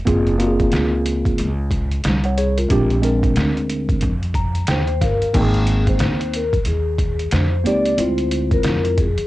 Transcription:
0.05 upright bass F#1, tine electric piano A#3 C4 F4 G#4, kick, closed hi-hat
0.27 closed hi-hat
0.38 tine electric piano A#3 C4 F4 F#4, closed hi-hat
0.47 tine electric piano G#4
0.60 kick, closed hi-hat
0.72 upright bass C#2, snare, closed hi-hat
1.06 closed hi-hat
1.25 kick, closed hi-hat
1.38 upright bass C#2, closed hi-hat
1.71 kick, closed hi-hat
1.91 closed hi-hat
2.04 upright bass C2, snare, closed hi-hat
2.24 tine electric piano C#5 F#5, closed hi-hat
2.38 tine electric piano G#4 C#5, closed hi-hat
2.58 tine electric piano F4 A#4, closed hi-hat
2.69 upright bass A#1, tine electric piano G#3 C4 D4 G4, kick, closed hi-hat
2.90 closed hi-hat
3.02 tine electric piano G#3 C4 D4 A#4, closed hi-hat
3.23 kick, closed hi-hat
3.36 upright bass D2, snare, closed hi-hat
3.57 closed hi-hat
3.70 closed hi-hat
3.89 kick, closed hi-hat
4.01 upright bass F2, kick, closed hi-hat
4.23 closed hi-hat
4.34 tine electric piano A#5, kick, closed hi-hat
4.55 closed hi-hat
4.67 upright bass D#2, tine electric piano G5, snare, closed hi-hat
4.71 vibraphone C5
4.87 closed hi-hat
5.01 upright bass G1, vibraphone A#4, tine electric piano F5, kick, snare, closed hi-hat
5.22 closed hi-hat
5.34 upright bass G#1, tine electric piano A#3 C4 D#4 G5, vibraphone G#4, kick, closed hi-hat, crash
5.54 closed hi-hat
5.67 closed hi-hat
5.87 vibraphone C5, kick, closed hi-hat
5.99 upright bass D#2, snare, closed hi-hat
6.21 closed hi-hat
6.34 vibraphone A#4, closed hi-hat
6.53 kick, closed hi-hat
6.65 upright bass D#2, vibraphone G#4, closed hi-hat
6.98 kick, closed hi-hat
7.19 closed hi-hat
7.31 upright bass F2, vibraphone C5, snare, closed hi-hat
7.64 upright bass C#2, tine electric piano A#3 C4 D#4 G4, vibraphone D5, closed hi-hat
7.86 closed hi-hat
7.97 upright bass D2, tine electric piano G#3 C4 E4 F4, vibraphone C5, closed hi-hat
8.18 closed hi-hat
8.31 closed hi-hat
8.51 vibraphone A#4, kick, closed hi-hat
8.63 upright bass F2, snare, closed hi-hat
8.85 closed hi-hat
8.98 vibraphone G#4, kick, closed hi-hat
9.17 muted upright bass stroke, closed hi-hat

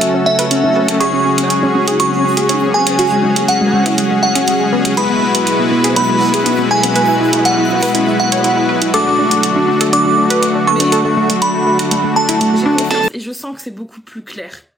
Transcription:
Already playing: analog synth pad C#3 F#3 A3 F#4 A4, supersaw synth C#4 F#4 A4, synth bell E5
0.01 synth pluck C#4, closed hi-hat
0.14 synth pluck C#4
0.26 synth pluck C#4, synth bell E5
0.39 synth pluck B4, closed hi-hat
0.51 synth pluck C#4, closed hi-hat
0.64 synth pluck C#4
0.76 synth pluck A4
0.88 synth pluck C#4, closed hi-hat
1.00 analog synth pad G#3 F#4 G#4, supersaw synth C#4 F#4 G#4, synth pluck G#4, synth bell C#6, closed hi-hat
1.13 synth pluck C#4
1.25 synth pluck C#4
1.38 synth pluck C#4, closed hi-hat
1.50 closed hi-hat
1.63 synth pluck C#4
1.75 synth pluck C#4
1.88 synth pluck G#4, closed hi-hat
2.00 synth pluck C#4, synth bell C#6, closed hi-hat
2.12 synth pluck C#4
2.25 synth pluck C#4
2.37 synth pluck G#4, closed hi-hat
2.49 synth pluck C#4, closed hi-hat
2.62 synth pluck C#4
2.74 synth pluck G#4, synth bell G#5
2.87 synth pluck C#4, closed hi-hat
2.99 synth pluck F#4, closed hi-hat
3.12 synth pluck G#3
3.24 synth pluck G#3
3.36 synth pluck G#3, closed hi-hat
3.48 synth bell F#5, closed hi-hat
3.61 synth pluck G#3
3.73 synth pluck G#3
3.86 synth pluck E4, closed hi-hat
3.98 synth pluck G#3, closed hi-hat
4.11 synth pluck G#3
4.23 synth pluck G#3, synth bell F#5
4.35 synth pluck C#4, closed hi-hat
4.48 synth pluck G#3, closed hi-hat
4.60 synth pluck G#3
4.72 synth pluck B3
4.85 synth pluck G#3, closed hi-hat
4.97 analog synth pad B2 F#3 E4, supersaw synth G#3 B3 E4 F#4 B4, synth pluck G#4, synth bell B5, closed hi-hat
5.10 synth pluck B3
5.22 synth pluck B3
5.35 synth pluck B3, closed hi-hat
5.47 closed hi-hat
5.59 synth pluck B3
5.72 synth pluck B3
5.84 synth pluck G#4, closed hi-hat
5.96 synth pluck B3, synth bell B5, closed hi-hat
6.09 synth pluck B3
6.21 synth pluck B3
6.34 synth pluck G#4, closed hi-hat
6.46 synth pluck B3, closed hi-hat
6.59 synth pluck B3
6.71 synth pluck G#4, synth bell G#5
6.83 synth pluck B3, closed hi-hat
6.96 synth pluck B4, closed hi-hat
7.08 synth pluck E4
7.20 synth pluck E4
7.33 synth pluck E4, closed hi-hat
7.45 synth bell F#5, closed hi-hat
7.58 synth pluck E4
7.70 synth pluck E4
7.83 synth pluck B4, closed hi-hat
7.95 synth pluck E4, closed hi-hat
8.07 synth pluck E4
8.19 synth pluck E4, synth bell F#5
8.32 synth pluck C#5, closed hi-hat
8.44 synth pluck E4, closed hi-hat
8.57 synth pluck E4
8.69 synth pluck B4
8.82 synth pluck E4, closed hi-hat
8.94 analog synth pad D3 F#3 A3 F#4 A4, supersaw synth A3 D4 F#4, synth pluck A4, synth bell D6, closed hi-hat
9.06 synth pluck D4
9.19 synth pluck D4
9.31 synth pluck D4, closed hi-hat
9.43 closed hi-hat
9.56 synth pluck D4
9.68 synth pluck D4
9.81 synth pluck A4, closed hi-hat
9.93 synth pluck D4, synth bell D6, closed hi-hat
10.06 synth pluck D4
10.18 synth pluck D4
10.30 synth pluck B4, closed hi-hat
10.43 synth pluck D4, closed hi-hat
10.55 synth pluck D4
10.67 synth pluck A4, synth bell C#6
10.80 synth pluck D4, closed hi-hat
10.92 synth pluck A4, closed hi-hat
11.05 synth pluck A3
11.17 synth pluck A3
11.30 synth pluck A3, closed hi-hat
11.42 synth bell B5, closed hi-hat
11.54 synth pluck A3
11.67 synth pluck A3
11.79 synth pluck F#4, closed hi-hat
11.91 synth pluck A3, closed hi-hat
12.04 synth pluck A3
12.16 synth pluck A3, synth bell A5
12.29 synth pluck E4, closed hi-hat
12.41 synth pluck A3, closed hi-hat
12.54 synth pluck A3
12.66 synth pluck D4
12.78 synth pluck A3, closed hi-hat
12.90 analog synth pad C#3 F#3 A3 F#4 A4, synth pluck F#4, synth bell A4 A5, digital synth lead A5, snare, closed hi-hat
13.03 synth pluck F#3

